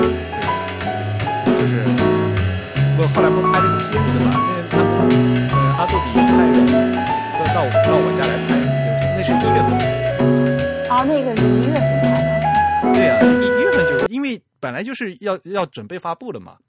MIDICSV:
0, 0, Header, 1, 6, 480
1, 0, Start_track
1, 0, Key_signature, 4, "minor"
1, 0, Tempo, 391389
1, 1007, Time_signature, 4, 2, 24, 8
1, 17247, End_track
2, 0, Start_track
2, 0, Title_t, "Flute"
2, 0, Program_c, 0, 73
2, 10623, Note_on_c, 0, 76, 86
2, 11421, Note_on_c, 0, 80, 81
2, 11440, Note_off_c, 0, 76, 0
2, 11563, Note_off_c, 0, 80, 0
2, 11585, Note_on_c, 0, 80, 87
2, 11866, Note_off_c, 0, 80, 0
2, 11916, Note_on_c, 0, 78, 74
2, 12055, Note_on_c, 0, 76, 81
2, 12073, Note_off_c, 0, 78, 0
2, 12385, Note_on_c, 0, 73, 85
2, 12403, Note_off_c, 0, 76, 0
2, 13814, Note_off_c, 0, 73, 0
2, 14466, Note_on_c, 0, 76, 98
2, 15261, Note_on_c, 0, 80, 92
2, 15279, Note_off_c, 0, 76, 0
2, 15735, Note_off_c, 0, 80, 0
2, 15749, Note_on_c, 0, 78, 84
2, 15900, Note_on_c, 0, 76, 94
2, 15918, Note_off_c, 0, 78, 0
2, 16202, Note_on_c, 0, 71, 93
2, 16221, Note_off_c, 0, 76, 0
2, 17247, Note_off_c, 0, 71, 0
2, 17247, End_track
3, 0, Start_track
3, 0, Title_t, "Grand piano"
3, 0, Program_c, 1, 0
3, 397, Note_on_c, 1, 80, 82
3, 538, Note_off_c, 1, 80, 0
3, 581, Note_on_c, 1, 83, 106
3, 1001, Note_off_c, 1, 83, 0
3, 1064, Note_on_c, 1, 78, 80
3, 1482, Note_off_c, 1, 78, 0
3, 1552, Note_on_c, 1, 80, 89
3, 1797, Note_on_c, 1, 54, 71
3, 1806, Note_on_c, 1, 59, 61
3, 1809, Note_on_c, 1, 64, 66
3, 1817, Note_on_c, 1, 68, 77
3, 1831, Note_off_c, 1, 80, 0
3, 1944, Note_off_c, 1, 54, 0
3, 1948, Note_off_c, 1, 59, 0
3, 1949, Note_off_c, 1, 64, 0
3, 1953, Note_off_c, 1, 68, 0
3, 2436, Note_on_c, 1, 52, 63
3, 2440, Note_on_c, 1, 57, 64
3, 2447, Note_on_c, 1, 63, 65
3, 2453, Note_on_c, 1, 66, 72
3, 2727, Note_off_c, 1, 52, 0
3, 2729, Note_off_c, 1, 57, 0
3, 2733, Note_off_c, 1, 63, 0
3, 2735, Note_off_c, 1, 66, 0
3, 3863, Note_on_c, 1, 52, 75
3, 3869, Note_on_c, 1, 57, 63
3, 3876, Note_on_c, 1, 63, 65
3, 3883, Note_on_c, 1, 66, 75
3, 4220, Note_on_c, 1, 85, 106
3, 4361, Note_off_c, 1, 85, 0
3, 4384, Note_on_c, 1, 88, 110
3, 4604, Note_off_c, 1, 52, 0
3, 4607, Note_off_c, 1, 57, 0
3, 4610, Note_off_c, 1, 63, 0
3, 4614, Note_off_c, 1, 66, 0
3, 4815, Note_off_c, 1, 88, 0
3, 4861, Note_on_c, 1, 83, 81
3, 5293, Note_off_c, 1, 83, 0
3, 5333, Note_on_c, 1, 85, 96
3, 5518, Note_off_c, 1, 85, 0
3, 5791, Note_on_c, 1, 53, 71
3, 5792, Note_on_c, 1, 58, 69
3, 5802, Note_on_c, 1, 63, 65
3, 5807, Note_on_c, 1, 67, 85
3, 6079, Note_off_c, 1, 53, 0
3, 6079, Note_off_c, 1, 58, 0
3, 6084, Note_off_c, 1, 63, 0
3, 6087, Note_off_c, 1, 67, 0
3, 6110, Note_on_c, 1, 54, 71
3, 6117, Note_on_c, 1, 59, 65
3, 6125, Note_on_c, 1, 64, 69
3, 6132, Note_on_c, 1, 68, 86
3, 6524, Note_off_c, 1, 54, 0
3, 6528, Note_off_c, 1, 59, 0
3, 6532, Note_off_c, 1, 64, 0
3, 6535, Note_off_c, 1, 68, 0
3, 6782, Note_on_c, 1, 85, 96
3, 7037, Note_on_c, 1, 80, 70
3, 7058, Note_off_c, 1, 80, 0
3, 7075, Note_off_c, 1, 85, 0
3, 7099, Note_on_c, 1, 81, 100
3, 7237, Note_off_c, 1, 81, 0
3, 7286, Note_on_c, 1, 83, 109
3, 7568, Note_off_c, 1, 83, 0
3, 7578, Note_on_c, 1, 80, 120
3, 7707, Note_on_c, 1, 54, 77
3, 7708, Note_on_c, 1, 59, 72
3, 7716, Note_off_c, 1, 80, 0
3, 7720, Note_on_c, 1, 64, 71
3, 7724, Note_on_c, 1, 68, 84
3, 7759, Note_on_c, 1, 81, 101
3, 8044, Note_off_c, 1, 81, 0
3, 8072, Note_on_c, 1, 73, 71
3, 8203, Note_off_c, 1, 73, 0
3, 8247, Note_on_c, 1, 76, 91
3, 8441, Note_off_c, 1, 54, 0
3, 8442, Note_off_c, 1, 59, 0
3, 8448, Note_off_c, 1, 64, 0
3, 8450, Note_off_c, 1, 68, 0
3, 8527, Note_off_c, 1, 76, 0
3, 8547, Note_on_c, 1, 80, 88
3, 8679, Note_off_c, 1, 80, 0
3, 8700, Note_on_c, 1, 81, 102
3, 8993, Note_off_c, 1, 81, 0
3, 9002, Note_on_c, 1, 80, 98
3, 9147, Note_off_c, 1, 80, 0
3, 9183, Note_on_c, 1, 78, 92
3, 9475, Note_off_c, 1, 78, 0
3, 9494, Note_on_c, 1, 76, 104
3, 9621, Note_on_c, 1, 52, 59
3, 9623, Note_on_c, 1, 57, 60
3, 9631, Note_on_c, 1, 63, 54
3, 9633, Note_off_c, 1, 76, 0
3, 9638, Note_on_c, 1, 66, 68
3, 9665, Note_on_c, 1, 75, 80
3, 10359, Note_off_c, 1, 52, 0
3, 10360, Note_off_c, 1, 57, 0
3, 10364, Note_off_c, 1, 63, 0
3, 10368, Note_off_c, 1, 66, 0
3, 10476, Note_off_c, 1, 75, 0
3, 11542, Note_on_c, 1, 68, 56
3, 11551, Note_on_c, 1, 61, 50
3, 11557, Note_on_c, 1, 66, 49
3, 11561, Note_on_c, 1, 69, 62
3, 12284, Note_off_c, 1, 68, 0
3, 12288, Note_off_c, 1, 61, 0
3, 12291, Note_off_c, 1, 66, 0
3, 12293, Note_off_c, 1, 69, 0
3, 12490, Note_on_c, 1, 54, 63
3, 12495, Note_on_c, 1, 59, 63
3, 12505, Note_on_c, 1, 64, 61
3, 12510, Note_on_c, 1, 68, 75
3, 12790, Note_off_c, 1, 54, 0
3, 12793, Note_off_c, 1, 59, 0
3, 12798, Note_off_c, 1, 64, 0
3, 12800, Note_off_c, 1, 68, 0
3, 13946, Note_on_c, 1, 54, 60
3, 13953, Note_on_c, 1, 59, 55
3, 13956, Note_on_c, 1, 64, 52
3, 13965, Note_on_c, 1, 68, 64
3, 14242, Note_off_c, 1, 54, 0
3, 14245, Note_off_c, 1, 59, 0
3, 14247, Note_off_c, 1, 64, 0
3, 14252, Note_off_c, 1, 68, 0
3, 15724, Note_on_c, 1, 54, 71
3, 15729, Note_on_c, 1, 59, 62
3, 15739, Note_on_c, 1, 64, 73
3, 15742, Note_on_c, 1, 68, 86
3, 15869, Note_off_c, 1, 54, 0
3, 15871, Note_off_c, 1, 59, 0
3, 15876, Note_off_c, 1, 64, 0
3, 15878, Note_off_c, 1, 68, 0
3, 17170, Note_on_c, 1, 56, 65
3, 17182, Note_on_c, 1, 61, 65
3, 17184, Note_on_c, 1, 66, 54
3, 17193, Note_on_c, 1, 69, 77
3, 17247, Note_off_c, 1, 56, 0
3, 17247, Note_off_c, 1, 61, 0
3, 17247, Note_off_c, 1, 66, 0
3, 17247, Note_off_c, 1, 69, 0
3, 17247, End_track
4, 0, Start_track
4, 0, Title_t, "Upright bass"
4, 0, Program_c, 2, 32
4, 38, Note_on_c, 2, 40, 90
4, 508, Note_off_c, 2, 40, 0
4, 520, Note_on_c, 2, 42, 87
4, 988, Note_off_c, 2, 42, 0
4, 1001, Note_on_c, 2, 44, 84
4, 1468, Note_off_c, 2, 44, 0
4, 1473, Note_on_c, 2, 45, 102
4, 1777, Note_off_c, 2, 45, 0
4, 1947, Note_on_c, 2, 47, 86
4, 2419, Note_off_c, 2, 47, 0
4, 2429, Note_on_c, 2, 44, 91
4, 2894, Note_off_c, 2, 44, 0
4, 2901, Note_on_c, 2, 42, 92
4, 3208, Note_off_c, 2, 42, 0
4, 3373, Note_on_c, 2, 37, 100
4, 3849, Note_off_c, 2, 37, 0
4, 3857, Note_on_c, 2, 33, 85
4, 4328, Note_off_c, 2, 33, 0
4, 4335, Note_on_c, 2, 32, 85
4, 4642, Note_off_c, 2, 32, 0
4, 4815, Note_on_c, 2, 30, 100
4, 5283, Note_off_c, 2, 30, 0
4, 5291, Note_on_c, 2, 33, 101
4, 5765, Note_off_c, 2, 33, 0
4, 5780, Note_on_c, 2, 32, 81
4, 6249, Note_off_c, 2, 32, 0
4, 6262, Note_on_c, 2, 35, 94
4, 6729, Note_off_c, 2, 35, 0
4, 6740, Note_on_c, 2, 37, 91
4, 7041, Note_off_c, 2, 37, 0
4, 7211, Note_on_c, 2, 39, 97
4, 7682, Note_off_c, 2, 39, 0
4, 7693, Note_on_c, 2, 40, 91
4, 8163, Note_off_c, 2, 40, 0
4, 8177, Note_on_c, 2, 42, 91
4, 8640, Note_off_c, 2, 42, 0
4, 8648, Note_on_c, 2, 45, 89
4, 9120, Note_off_c, 2, 45, 0
4, 9131, Note_on_c, 2, 44, 97
4, 9602, Note_off_c, 2, 44, 0
4, 9611, Note_on_c, 2, 42, 85
4, 10082, Note_off_c, 2, 42, 0
4, 10100, Note_on_c, 2, 40, 90
4, 10567, Note_off_c, 2, 40, 0
4, 10577, Note_on_c, 2, 37, 86
4, 11039, Note_off_c, 2, 37, 0
4, 11047, Note_on_c, 2, 30, 77
4, 11522, Note_off_c, 2, 30, 0
4, 11535, Note_on_c, 2, 32, 75
4, 12002, Note_off_c, 2, 32, 0
4, 12010, Note_on_c, 2, 35, 82
4, 12486, Note_off_c, 2, 35, 0
4, 12492, Note_on_c, 2, 37, 81
4, 12964, Note_off_c, 2, 37, 0
4, 12971, Note_on_c, 2, 40, 85
4, 13449, Note_off_c, 2, 40, 0
4, 13459, Note_on_c, 2, 39, 73
4, 13934, Note_off_c, 2, 39, 0
4, 13940, Note_on_c, 2, 35, 88
4, 14411, Note_off_c, 2, 35, 0
4, 14419, Note_on_c, 2, 37, 88
4, 14896, Note_off_c, 2, 37, 0
4, 14907, Note_on_c, 2, 39, 89
4, 15382, Note_off_c, 2, 39, 0
4, 15393, Note_on_c, 2, 40, 82
4, 15858, Note_off_c, 2, 40, 0
4, 15866, Note_on_c, 2, 42, 80
4, 16340, Note_off_c, 2, 42, 0
4, 16348, Note_on_c, 2, 40, 77
4, 16826, Note_off_c, 2, 40, 0
4, 16837, Note_on_c, 2, 39, 79
4, 17247, Note_off_c, 2, 39, 0
4, 17247, End_track
5, 0, Start_track
5, 0, Title_t, "Muted upright bass strokes"
5, 1794, Note_on_c, 9, 29, 42
5, 1916, Note_off_c, 9, 29, 0
5, 3227, Note_on_c, 9, 29, 43
5, 3349, Note_off_c, 9, 29, 0
5, 4658, Note_on_c, 9, 29, 38
5, 4781, Note_off_c, 9, 29, 0
5, 7064, Note_on_c, 9, 29, 41
5, 7186, Note_off_c, 9, 29, 0
5, 17247, End_track
6, 0, Start_track
6, 0, Title_t, "Drums"
6, 33, Note_on_c, 9, 51, 70
6, 156, Note_off_c, 9, 51, 0
6, 512, Note_on_c, 9, 44, 69
6, 512, Note_on_c, 9, 51, 79
6, 635, Note_off_c, 9, 44, 0
6, 635, Note_off_c, 9, 51, 0
6, 832, Note_on_c, 9, 51, 54
6, 955, Note_off_c, 9, 51, 0
6, 986, Note_on_c, 9, 51, 73
6, 1108, Note_off_c, 9, 51, 0
6, 1465, Note_on_c, 9, 44, 60
6, 1465, Note_on_c, 9, 51, 74
6, 1587, Note_off_c, 9, 44, 0
6, 1587, Note_off_c, 9, 51, 0
6, 1789, Note_on_c, 9, 51, 50
6, 1795, Note_on_c, 9, 38, 50
6, 1911, Note_off_c, 9, 51, 0
6, 1917, Note_off_c, 9, 38, 0
6, 1949, Note_on_c, 9, 51, 70
6, 2071, Note_off_c, 9, 51, 0
6, 2276, Note_on_c, 9, 38, 46
6, 2399, Note_off_c, 9, 38, 0
6, 2424, Note_on_c, 9, 44, 64
6, 2424, Note_on_c, 9, 51, 92
6, 2546, Note_off_c, 9, 44, 0
6, 2546, Note_off_c, 9, 51, 0
6, 2902, Note_on_c, 9, 51, 67
6, 3025, Note_off_c, 9, 51, 0
6, 3386, Note_on_c, 9, 44, 61
6, 3386, Note_on_c, 9, 51, 67
6, 3508, Note_off_c, 9, 44, 0
6, 3508, Note_off_c, 9, 51, 0
6, 3707, Note_on_c, 9, 51, 50
6, 3830, Note_off_c, 9, 51, 0
6, 3856, Note_on_c, 9, 51, 70
6, 3979, Note_off_c, 9, 51, 0
6, 4336, Note_on_c, 9, 44, 62
6, 4336, Note_on_c, 9, 51, 82
6, 4458, Note_off_c, 9, 44, 0
6, 4458, Note_off_c, 9, 51, 0
6, 4652, Note_on_c, 9, 51, 58
6, 4775, Note_off_c, 9, 51, 0
6, 4809, Note_on_c, 9, 51, 70
6, 4932, Note_off_c, 9, 51, 0
6, 4984, Note_on_c, 9, 38, 32
6, 5106, Note_off_c, 9, 38, 0
6, 5141, Note_on_c, 9, 38, 47
6, 5264, Note_off_c, 9, 38, 0
6, 5291, Note_on_c, 9, 44, 51
6, 5291, Note_on_c, 9, 51, 69
6, 5414, Note_off_c, 9, 44, 0
6, 5414, Note_off_c, 9, 51, 0
6, 5772, Note_on_c, 9, 51, 69
6, 5894, Note_off_c, 9, 51, 0
6, 6256, Note_on_c, 9, 44, 62
6, 6256, Note_on_c, 9, 51, 87
6, 6378, Note_off_c, 9, 44, 0
6, 6378, Note_off_c, 9, 51, 0
6, 6568, Note_on_c, 9, 51, 59
6, 6690, Note_off_c, 9, 51, 0
6, 6731, Note_on_c, 9, 51, 70
6, 6854, Note_off_c, 9, 51, 0
6, 7213, Note_on_c, 9, 44, 63
6, 7213, Note_on_c, 9, 51, 72
6, 7336, Note_off_c, 9, 44, 0
6, 7336, Note_off_c, 9, 51, 0
6, 7545, Note_on_c, 9, 38, 72
6, 7668, Note_off_c, 9, 38, 0
6, 7697, Note_on_c, 9, 51, 73
6, 7819, Note_off_c, 9, 51, 0
6, 8021, Note_on_c, 9, 51, 53
6, 8027, Note_on_c, 9, 38, 51
6, 8144, Note_off_c, 9, 51, 0
6, 8150, Note_off_c, 9, 38, 0
6, 8182, Note_on_c, 9, 44, 64
6, 8182, Note_on_c, 9, 51, 89
6, 8304, Note_off_c, 9, 44, 0
6, 8304, Note_off_c, 9, 51, 0
6, 8501, Note_on_c, 9, 51, 53
6, 8623, Note_off_c, 9, 51, 0
6, 8663, Note_on_c, 9, 51, 71
6, 8786, Note_off_c, 9, 51, 0
6, 9140, Note_on_c, 9, 44, 60
6, 9140, Note_on_c, 9, 51, 79
6, 9262, Note_off_c, 9, 44, 0
6, 9262, Note_off_c, 9, 51, 0
6, 9457, Note_on_c, 9, 51, 54
6, 9579, Note_off_c, 9, 51, 0
6, 9608, Note_on_c, 9, 51, 77
6, 9731, Note_off_c, 9, 51, 0
6, 10087, Note_on_c, 9, 44, 78
6, 10087, Note_on_c, 9, 51, 99
6, 10210, Note_off_c, 9, 44, 0
6, 10210, Note_off_c, 9, 51, 0
6, 10407, Note_on_c, 9, 51, 53
6, 10413, Note_on_c, 9, 38, 47
6, 10530, Note_off_c, 9, 51, 0
6, 10536, Note_off_c, 9, 38, 0
6, 10572, Note_on_c, 9, 51, 56
6, 10695, Note_off_c, 9, 51, 0
6, 11053, Note_on_c, 9, 44, 45
6, 11053, Note_on_c, 9, 51, 56
6, 11175, Note_off_c, 9, 44, 0
6, 11175, Note_off_c, 9, 51, 0
6, 11381, Note_on_c, 9, 38, 43
6, 11504, Note_off_c, 9, 38, 0
6, 11528, Note_on_c, 9, 51, 61
6, 11651, Note_off_c, 9, 51, 0
6, 11700, Note_on_c, 9, 38, 29
6, 11823, Note_off_c, 9, 38, 0
6, 11860, Note_on_c, 9, 38, 41
6, 11983, Note_off_c, 9, 38, 0
6, 12013, Note_on_c, 9, 44, 58
6, 12013, Note_on_c, 9, 51, 79
6, 12135, Note_off_c, 9, 44, 0
6, 12135, Note_off_c, 9, 51, 0
6, 12337, Note_on_c, 9, 51, 44
6, 12460, Note_off_c, 9, 51, 0
6, 12497, Note_on_c, 9, 51, 52
6, 12620, Note_off_c, 9, 51, 0
6, 12828, Note_on_c, 9, 51, 43
6, 12951, Note_off_c, 9, 51, 0
6, 12982, Note_on_c, 9, 44, 49
6, 12982, Note_on_c, 9, 51, 58
6, 13104, Note_off_c, 9, 44, 0
6, 13104, Note_off_c, 9, 51, 0
6, 13302, Note_on_c, 9, 51, 39
6, 13424, Note_off_c, 9, 51, 0
6, 13460, Note_on_c, 9, 51, 54
6, 13582, Note_off_c, 9, 51, 0
6, 13937, Note_on_c, 9, 44, 57
6, 13937, Note_on_c, 9, 51, 75
6, 14060, Note_off_c, 9, 44, 0
6, 14060, Note_off_c, 9, 51, 0
6, 14262, Note_on_c, 9, 51, 46
6, 14385, Note_off_c, 9, 51, 0
6, 14417, Note_on_c, 9, 51, 64
6, 14539, Note_off_c, 9, 51, 0
6, 14746, Note_on_c, 9, 38, 40
6, 14869, Note_off_c, 9, 38, 0
6, 14899, Note_on_c, 9, 44, 47
6, 14899, Note_on_c, 9, 51, 55
6, 15021, Note_off_c, 9, 44, 0
6, 15021, Note_off_c, 9, 51, 0
6, 15226, Note_on_c, 9, 51, 44
6, 15349, Note_off_c, 9, 51, 0
6, 15385, Note_on_c, 9, 51, 59
6, 15508, Note_off_c, 9, 51, 0
6, 15869, Note_on_c, 9, 44, 56
6, 15869, Note_on_c, 9, 51, 72
6, 15992, Note_off_c, 9, 44, 0
6, 15992, Note_off_c, 9, 51, 0
6, 16194, Note_on_c, 9, 51, 71
6, 16200, Note_on_c, 9, 38, 80
6, 16317, Note_off_c, 9, 51, 0
6, 16323, Note_off_c, 9, 38, 0
6, 16831, Note_on_c, 9, 44, 60
6, 16831, Note_on_c, 9, 51, 63
6, 16953, Note_off_c, 9, 44, 0
6, 16953, Note_off_c, 9, 51, 0
6, 17155, Note_on_c, 9, 51, 62
6, 17247, Note_off_c, 9, 51, 0
6, 17247, End_track
0, 0, End_of_file